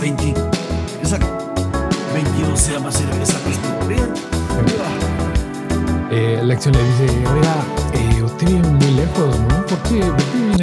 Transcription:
0.00 1.19 B2 medium
0.00 1.19 E3 medium
0.00 1.19 G#3 medium
0.00 1.19 E4 medium
0.00 0.32 G#4 medium
0.00 1.19 G#4 medium
0.00 0.32 B4 medium
0.00 0.32 E5 loud
0.00 closed hi-hat soft
0.18 0.33 E2 medium
0.18 closed hi-hat loud
0.35 0.50 E2 medium
0.35 1.18 G#4 medium
0.35 1.18 B4 medium
0.35 1.18 E5 medium
0.35 closed hi-hat medium
0.53 snare loud
0.53 closed hi-hat medium
0.70 0.85 E2 medium
0.70 closed hi-hat soft
0.88 closed hi-hat loud
1.05 1.19 E2 medium
1.05 closed hi-hat medium
1.21 3.95 C#3 medium
1.21 3.95 F#3 medium
1.21 3.95 A3 medium
1.21 1.70 C#4 medium
1.21 1.70 E4 medium
1.21 6.70 E4 medium
1.21 1.70 F#4 medium
1.21 3.95 F#4 medium
1.21 1.70 A4 medium
1.21 1.70 E5 medium
1.21 kick loud
1.21 closed hi-hat medium
1.39 closed hi-hat soft
1.56 1.71 F#2 medium
1.56 closed hi-hat loud
1.74 1.88 C#2 medium
1.74 3.59 C#4 medium
1.74 3.59 E4 medium
1.74 3.59 F#4 medium
1.74 3.59 A4 medium
1.74 3.59 C#5 loud
1.74 closed hi-hat medium
1.91 snare loud
1.91 closed hi-hat medium
2.09 closed hi-hat soft
2.25 2.40 F#2 medium
2.25 closed hi-hat medium
2.43 2.57 F#2 medium
2.43 closed hi-hat medium
2.59 kick loud
2.59 closed hi-hat medium
2.77 closed hi-hat soft
2.94 3.09 F#2 loud
2.94 closed hi-hat loud
3.11 3.26 F#2 medium
3.11 closed hi-hat medium
3.29 snare loud
3.29 closed hi-hat medium
3.46 3.60 F#2 medium
3.46 closed hi-hat soft
3.63 3.94 C#4 medium
3.63 3.94 E4 medium
3.63 3.94 F#4 medium
3.63 3.94 A4 medium
3.63 3.94 E5 medium
3.63 closed hi-hat loud
3.81 3.95 F#2 medium
3.81 closed hi-hat medium
3.97 6.71 D3 medium
3.97 6.71 G3 medium
3.97 4.17 G3 medium
3.97 6.71 B3 medium
3.97 4.16 B3 medium
3.97 4.16 D4 medium
3.97 4.17 E4 medium
3.97 6.71 G4 medium
3.97 4.16 B4 medium
3.97 kick loud
3.97 closed hi-hat medium
4.15 snare soft
4.15 closed hi-hat soft
4.32 4.47 E2 loud
4.32 closed hi-hat loud
4.50 4.64 B1 medium
4.50 5.67 G3 medium
4.50 5.67 B3 medium
4.50 5.67 D4 medium
4.50 5.67 E4 medium
4.50 5.67 B4 loud
4.50 closed hi-hat medium
4.67 snare loud
4.67 closed hi-hat medium
4.84 closed hi-hat soft
5.00 5.16 E2 medium
5.00 closed hi-hat medium
5.19 5.33 E2 medium
5.19 closed hi-hat medium
5.35 kick loud
5.35 closed hi-hat medium
5.54 closed hi-hat soft
5.70 5.85 E2 medium
5.70 6.05 G3 medium
5.70 6.05 B3 medium
5.70 6.05 D4 medium
5.70 6.05 E4 medium
5.70 6.05 D5 medium
5.70 closed hi-hat medium
5.87 6.02 E2 medium
5.87 closed hi-hat medium
6.74 10.57 D3 medium
6.74 10.57 F#3 medium
6.74 10.57 A3 medium
6.74 7.21 F#4 medium
6.74 10.57 F#4 medium
6.74 7.21 A4 medium
6.74 9.47 A4 medium
6.74 7.21 D5 medium
6.74 kick loud
6.74 closed hi-hat medium
6.74 crash loud
6.91 closed hi-hat soft
7.08 7.23 D2 loud
7.08 closed hi-hat loud
7.25 7.40 A1 medium
7.25 9.11 F#4 medium
7.25 9.11 A4 medium
7.25 9.11 B4 loud
7.25 closed hi-hat medium
7.43 snare loud
7.43 closed hi-hat medium
7.61 closed hi-hat soft
7.77 7.92 D2 medium
7.77 closed hi-hat loud
7.95 8.09 D2 medium
7.95 closed hi-hat medium
8.11 kick loud
8.11 closed hi-hat medium
8.29 closed hi-hat soft
8.46 8.61 D2 medium
8.46 closed hi-hat medium
8.63 8.78 D2 medium
8.63 closed hi-hat medium
8.80 snare loud
8.80 closed hi-hat medium
8.98 9.12 D2 medium
8.98 closed hi-hat medium
9.15 9.46 F#4 medium
9.15 9.46 A4 medium
9.15 9.46 D5 medium
9.15 closed hi-hat loud
9.33 9.47 D2 medium
9.33 closed hi-hat medium
9.50 9.68 F#4 medium
9.50 9.68 A4 medium
9.50 10.57 B4 medium
9.50 9.68 D5 loud
9.50 kick loud
9.50 closed hi-hat medium
9.67 snare soft
9.67 closed hi-hat soft
9.84 9.99 D2 loud
9.84 closed hi-hat loud
10.01 10.16 A1 medium
10.01 10.57 F#4 medium
10.01 10.57 A4 medium
10.01 10.57 D5 loud
10.01 closed hi-hat medium
10.19 snare loud
10.19 closed hi-hat medium
10.36 closed hi-hat soft
10.53 10.57 D2 medium
10.53 closed hi-hat medium

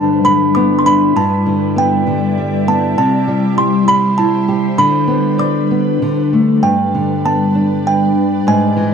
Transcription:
0.00 1.12 G2 medium
0.00 0.23 D3 medium
0.00 1.14 G3 medium
0.00 0.85 D4 soft
0.00 4.74 E4 medium
0.00 1.14 B4 medium
0.00 0.25 A5 medium
0.24 1.13 D3 medium
0.24 0.56 B5 medium
0.55 1.15 B3 medium
0.55 0.77 D6 medium
0.79 0.86 C6 medium
0.86 1.15 D4 medium
0.86 1.17 B5 medium
1.16 2.94 G2 medium
1.16 5.97 G3 medium
1.16 2.96 D5 medium
1.16 1.79 A5 medium
1.46 2.06 D3 soft
1.76 2.66 B3 soft
1.76 2.71 G5 medium
2.07 2.95 D3 medium
2.38 2.96 G3 soft
2.67 2.97 B3 medium
2.67 2.97 A5 medium
2.98 4.74 C3 medium
2.98 4.76 C5 medium
2.98 3.60 A5 medium
3.28 3.87 G3 medium
3.58 4.47 G4 medium
3.58 3.89 C6 medium
3.88 4.75 G3 medium
3.88 4.19 B5 medium
4.18 4.77 E4 medium
4.18 4.74 A5 medium
4.48 4.77 G4 soft
4.77 5.99 D3 medium
4.77 5.98 D3 medium
4.77 6.59 D4 medium
4.77 5.99 B4 medium
4.77 5.41 B5 medium
5.07 5.70 B3 medium
5.38 5.99 D5 medium
5.38 6.28 D6 medium
5.71 6.01 B3 medium
6.02 6.62 D3 medium
6.33 6.63 A3 soft
6.60 8.41 G2 medium
6.60 8.42 G3 medium
6.60 8.94 D4 medium
6.60 8.43 B4 medium
6.60 7.27 G5 medium
6.95 8.12 D3 soft
7.25 8.42 B3 soft
7.25 7.82 A5 medium
7.55 8.43 D4 medium
7.87 8.48 G5 medium
8.45 8.94 G#2 medium
8.45 8.94 E3 medium
8.45 8.94 G#4 medium
8.45 8.94 G#5 medium
8.77 8.94 E3 medium

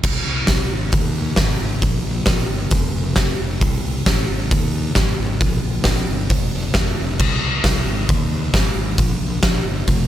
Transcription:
0.03 0.23 C2 loud
0.03 kick loud
0.03 crash loud
0.27 0.46 C2 medium
0.47 0.68 C2 medium
0.47 kick loud
0.47 snare loud
0.47 open hi-hat medium
0.72 0.91 G#1 loud
0.92 1.32 D#2 medium
0.92 kick loud
0.92 open hi-hat medium
1.36 1.57 G#1 medium
1.36 kick loud
1.36 snare loud
1.36 open hi-hat medium
1.61 1.81 G#1 medium
1.82 2.02 A#1 loud
1.82 kick loud
1.82 open hi-hat medium
2.06 2.25 A#1 medium
2.26 2.46 A#1 medium
2.26 kick loud
2.26 snare loud
2.26 open hi-hat medium
2.50 2.70 G1 medium
2.71 2.91 F1 medium
2.71 kick loud
2.71 open hi-hat medium
2.95 3.15 F1 medium
3.16 3.36 F1 medium
3.16 kick loud
3.16 snare loud
3.16 open hi-hat medium
3.40 3.59 F1 medium
3.61 3.81 C2 loud
3.61 kick loud
3.61 open hi-hat medium
3.85 4.04 C2 medium
4.06 4.26 A1 medium
4.06 kick loud
4.06 snare loud
4.06 open hi-hat medium
4.31 4.49 G#1 medium
4.51 4.90 D#2 loud
4.51 kick loud
4.51 open hi-hat medium
4.95 5.15 G#1 medium
4.95 kick loud
4.95 snare loud
4.95 open hi-hat medium
5.20 5.39 G#1 medium
5.41 5.61 A#1 loud
5.41 kick loud
5.41 open hi-hat medium
5.63 5.83 A#1 medium
5.84 6.04 A#1 medium
5.84 kick loud
5.84 snare loud
5.84 open hi-hat medium
6.09 6.31 G1 medium
6.30 6.50 F1 medium
6.30 kick loud
6.30 open hi-hat medium
6.55 6.73 F1 medium
6.74 6.94 F1 medium
6.74 kick loud
6.74 snare loud
6.74 open hi-hat medium
7.00 7.18 F1 medium
7.19 7.39 C2 loud
7.19 kick loud
7.19 crash loud
7.43 7.62 C2 medium
7.64 7.84 C2 loud
7.64 kick loud
7.64 snare loud
7.64 open hi-hat medium
7.86 8.06 G#1 medium
8.09 8.48 D#2 medium
8.09 kick loud
8.09 open hi-hat medium
8.54 8.73 G#1 medium
8.54 kick loud
8.54 snare loud
8.54 open hi-hat medium
8.76 8.95 G#1 medium
8.98 9.18 A#1 loud
8.98 kick loud
8.98 open hi-hat medium
9.20 9.40 A#1 medium
9.43 9.62 A#1 medium
9.43 kick loud
9.43 snare loud
9.43 open hi-hat medium
9.66 9.85 G1 medium
9.87 10.07 F1 medium
9.87 kick loud
9.87 open hi-hat medium

